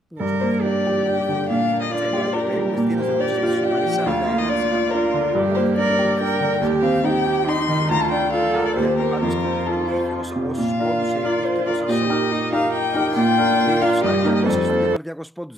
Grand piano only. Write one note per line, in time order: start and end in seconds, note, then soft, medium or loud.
0.20 1.46 G2 soft
0.42 0.77 A#3 soft
0.64 0.98 D4 soft
0.87 1.20 G4 soft
1.07 1.41 D4 soft
1.29 1.50 D3 soft
1.50 2.75 A#2 soft
1.72 2.06 A#3 soft
1.94 2.28 D4 soft
2.13 2.48 G4 soft
2.35 2.69 D4 soft
2.56 2.78 G3 soft
2.77 4.03 A#2 soft
2.99 3.34 A#3 soft
3.20 3.55 D4 soft
3.43 3.77 F4 soft
3.64 3.98 D4 soft
3.86 4.07 F3 soft
4.06 5.30 D2 soft
4.27 4.62 A#3 soft
4.49 4.83 D4 soft
4.72 5.05 F4 soft
4.93 5.27 D4 soft
5.14 5.35 D3 soft
5.35 6.58 G2 medium
5.57 5.90 A#3 soft
5.77 6.11 D4 soft
5.99 6.32 G4 soft
6.20 6.53 D4 soft
6.40 6.62 D3 soft
6.61 7.86 D#2 soft
6.82 7.17 C4 soft
7.04 7.39 D#4 soft
7.27 7.60 G4 soft
7.48 7.82 D#4 soft
7.69 7.90 D#3 soft
7.90 8.73 D2 soft
8.11 8.45 D4 soft
8.33 8.68 F4 soft
8.54 8.76 A#4 soft
8.77 9.20 D#2 soft
8.99 9.20 G4 soft
8.99 9.20 C5 soft
9.22 10.54 F2 soft
9.45 9.81 C4 soft
9.67 10.03 F4 soft
9.90 10.26 C5 soft
10.12 10.48 F4 soft
10.36 10.58 C3 soft
10.58 10.79 A#2 soft
10.79 11.19 D4 soft
10.79 11.20 F4 soft
10.79 11.20 A#4 soft
11.24 11.63 D4 soft
11.24 11.63 F4 soft
11.24 11.63 A#4 soft
11.67 11.86 D4 soft
11.67 11.86 F4 soft
11.67 11.87 A#4 soft
11.88 12.09 A#2 soft
12.10 12.48 D#4 soft
12.10 12.48 G4 soft
12.10 12.48 A#4 soft
12.52 12.91 D#4 soft
12.52 12.91 G4 soft
12.52 12.91 A#4 soft
12.95 13.14 D#4 soft
12.95 13.15 G4 soft
12.95 13.15 A#4 soft
13.16 13.37 A#2 medium
13.38 13.77 D4 soft
13.38 13.77 F4 soft
13.38 13.77 A#4 soft
13.81 14.01 D4 soft
13.81 14.01 F4 soft
13.81 14.01 A#4 soft
14.04 14.25 G2 soft
14.25 14.44 A#3 soft
14.25 14.45 D#4 soft
14.25 14.45 A#4 soft
14.46 14.68 F2 soft
14.69 14.96 C4 soft
14.69 14.96 F4 soft
14.69 14.96 A4 soft